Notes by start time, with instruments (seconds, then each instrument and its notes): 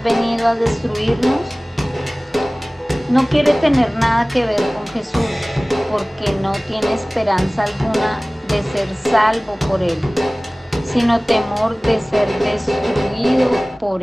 0.09 picked electric bass G#1, snare, ride
0.38 ride
0.66 picked electric bass F1, kick, ride
0.95 ride
1.08 kick
1.22 picked electric bass F1, snare, ride
1.49 picked electric bass F1, ride
1.78 picked electric bass F1, kick, ride
1.92 snare
2.06 ride
2.33 picked electric bass F1, snare, ride
2.62 ride
2.89 picked electric bass G#1, kick, ride
3.17 picked electric bass C2, ride
3.31 kick
3.45 picked electric bass D#2, snare, ride
3.73 kick, ride
4.01 picked electric bass C2, kick, ride
4.30 picked electric bass C2, ride
4.58 picked electric bass G#1, snare, ride
4.86 ride
5.14 picked electric bass F1, kick, crash
5.42 ride
5.56 kick
5.70 picked electric bass F1, snare, ride
5.98 picked electric bass F1, ride
6.26 picked electric bass F1, kick, ride
6.54 ride
6.82 picked electric bass F1, snare, ride
7.10 ride
7.38 picked electric bass G#1, kick, ride
7.66 picked electric bass C2, ride
7.80 kick
7.93 picked electric bass D#2, snare, ride
8.22 ride
8.49 picked electric bass C2, kick, ride
8.64 snare
8.77 picked electric bass C2, ride
9.05 picked electric bass G#1, snare, ride
9.33 ride
9.61 picked electric bass F1, kick, ride
9.89 ride
10.03 kick
10.16 picked electric bass F1, snare, ride
10.44 picked electric bass F1, ride
10.72 picked electric bass F1, kick, ride
10.86 snare
11.00 ride
11.28 picked electric bass F1, snare, ride
11.56 ride
11.84 picked electric bass G#1, kick, snare
12.12 picked electric bass C2, snare
12.26 snare
12.40 picked electric bass D#2, snare
12.67 snare
12.82 snare
12.96 picked electric bass C2, kick, snare
13.23 picked electric bass C2, snare
13.37 snare
13.51 picked electric bass G#1, snare